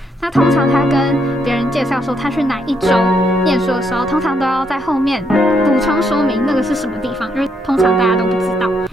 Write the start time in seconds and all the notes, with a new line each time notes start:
0.35 C#3 A#3 F4
0.41 C#5
2.82 F#3 F#4 A#4
2.88 C#5
5.30 G#3 D#4 F4
5.36 C5
7.77 F#3 F#4 A#4
7.83 C#5